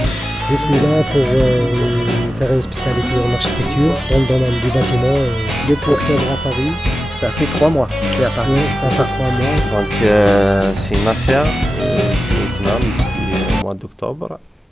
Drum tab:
CC |x-x-x-x-|x-x-x-x-|x-x-x-x-|x-x-x-x-|
SD |----o---|----o---|----o---|----o---|
FT |--------|--------|--------|--------|
BD |o-------|o-------|--------|o-------|

CC |x-x-x-x-|x-x-x-xx|x-x-x-x-|x-x-x---|
SD |----o---|----o---|----o---|----o-o-|
FT |--------|--------|--------|-------o|
BD |--------|o-------|--------|o-------|

CC |x-x-x-x-|x-x-x-xx|
SD |--o---o-|--o---o-|
FT |--------|--------|
BD |o--oo--o|o--oo--o|